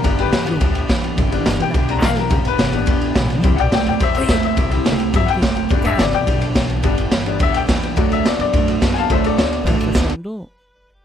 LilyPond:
<<
  \new Staff \with { instrumentName = "Upright piano" } { \time 4/4 \key g \major \tempo 4 = 212 bes'8 <g' b'>2. r8 | r4. g''4 bes''8 f''8 bes'8~ | bes'8 b'2. r8 | r8 <d'' fis'' g''>8 <d'' g''>8 <d'' g''>8 <c'' e''>8 <c'' e''>8 <c'' e''>8 e''8~ |
e''4. r8 e''8 <fis'' g''>4.~ | <fis'' g''>8 e''8 d''8 <d'' g''>4 r4. | r2 e''8 <fis'' g''>4. | r8 e''8 d''8 d''4 r4 <f'' aes'' a''>8 |
<c'' e''>8 <a' d''>8 <cis'' d''>2. | }
  \new Staff \with { instrumentName = "Upright piano" } { \time 4/4 \key g \major <g b d'>4. r2 r8 | r8 <g b d'>2 <g b d'>8 r4 | r4. <g b d'>2~ <g b d'>8 | <g c' e'>1 |
r8 <g c' e'>4. r2 | <g b d'>1 | <g b d'>8 r4 <g b d'>8 r2 | <fis a d'>1 |
<fis a d'>8 r2. r8 | }
  \new Staff \with { instrumentName = "Steel-string acoustic guitar" } { \time 4/4 \key g \major <g, d g b d' g'>8 <g b d' g'>8 <g b d' g'>8 <g b d' g'>8 <g, d g b d' g'>8 <g b d' g'>8 <g b d' g'>8 <g b d' g'>8 | <g, d g b d' g'>8 <g b d' g'>8 <g b d' g'>8 <g b d' g'>8 <g, d g b d' g'>8 <g b d' g'>8 <g b d' g'>8 <g b d' g'>8 | <g, d g b d' g'>8 <g b d' g'>8 <g b d' g'>8 <g b d' g'>8 <g, d g b d' g'>8 <g b d' g'>8 <g b d' g'>8 <g b d' g'>8 | <c g c' e' g'>8 <c' e' g'>8 <g c' e' g'>8 <c' e' g'>8 <c g c' e' g'>8 <c' e' g'>8 <g c' e' g'>8 <c' e' g'>8 |
<c g c' e' g'>8 <c' e' g'>8 <g c' e' g'>8 <c' e' g'>8 <c g c' e' g'>8 <c' e' g'>8 <g c' e' g'>8 <c' e' g'>8 | <g, d g b d' g'>8 <g b d' g'>8 <g b d' g'>8 <g b d' g'>8 <g, d g b d' g'>8 <g b d' g'>8 <g b d' g'>8 <g b d' g'>8 | <g, d g b d' g'>8 <g b d' g'>8 <g b d' g'>8 <g b d' g'>8 <g, d g b d' g'>8 <g b d' g'>8 <g b d' g'>8 <g b d' g'>8 | <d a d' fis' a'>8 <d' fis' a'>8 <a d' fis' a'>8 <d' fis' a'>8 <d a d' fis' a'>8 <d' fis' a'>8 <a d' fis' a'>8 <d' fis' a'>8 |
<d a d' fis' a'>8 <d' fis' a'>8 <a d' fis' a'>8 <d' fis' a'>8 <d a d' fis' a'>8 <d' fis' a'>8 <a d' fis' a'>8 <d' fis' a'>8 | }
  \new Staff \with { instrumentName = "Clean electric guitar" } { \clef bass \time 4/4 \key g \major <g, d>4 <g, e>4 <g, d>4 <g, e>4 | <g, d>4 <g, e>4 <g, d>4 <g, e>4 | <g, d>4 <g, e>4 <g, d>4 <g, e>4 | <c g>4 <c a>4 <c g>4 <c a>4 |
<c g>4 <c a>4 <c g>4 <c a>4 | <g, d>4 <g, e>4 <g, d>4 <g, e>4 | <g, d>4 <g, e>4 <g, d>4 <g, e>4 | <d a>4 <d b>4 <d a>4 <d b>4 |
<d a>4 <d b>4 <d a>4 <d b>4 | }
  \new Staff \with { instrumentName = "Upright bass" } { \clef bass \time 4/4 \key g \major g,,4 g,,4 d,4 e,4 | g,,4 g,,8 b,,8 b,,4 b,,4 | g,,4 g,,4 d,4 b,,4 | c,4 c,8 e,8 e,4 e,4 |
c,4 c,4 g,4 fis,,4 | g,,4 g,,8 b,,8 b,,4 b,,4 | g,,4 g,,4 d,4 e,4 | d,4 d,8 fis,8 fis,4 fis,4 |
d,4 d,4 a,4 d,4 | }
  \new DrumStaff \with { instrumentName = "Drums" } \drummode { \time 4/4 <bd cymr>8 cymr8 <cymr sn>8 cymr8 <bd cymr>8 cymr8 <bd cymr sn>8 cymr8 | <bd cymr>8 cymr8 <cymr sn>8 cymr8 <bd cymr>8 cymr8 <bd cymr sn>8 <cymr sn>8 | <bd cymr>8 cymr8 <cymr sn>8 cymr8 <bd cymr>8 cymr8 <bd cymr sn>8 <cymr sn>8 | <bd cymr>8 cymr8 <cymr sn>8 cymr8 <bd cymr>8 cymr8 <bd cymr sn>8 <cymr sn>8 |
<bd cymr>8 cymr8 <cymr sn>8 cymr8 <bd cymr>8 cymr8 <bd cymr sn>8 cymr8 | <bd cymr>8 cymr8 <cymr sn>8 cymr8 <bd cymr>8 cymr8 <bd cymr sn>8 cymr8 | <bd cymr>8 cymr8 <cymr sn>8 cymr8 <bd cymr>8 cymr8 <bd cymr sn>8 <cymr sn>8 | <bd cymr>8 cymr8 <cymr sn>8 cymr8 <bd cymr>8 cymr8 <bd cymr sn>8 <cymr sn>8 |
<bd cymr>8 cymr8 <cymr sn>8 cymr8 <bd cymr>8 cymr8 <bd cymr sn>8 cymr8 | }
>>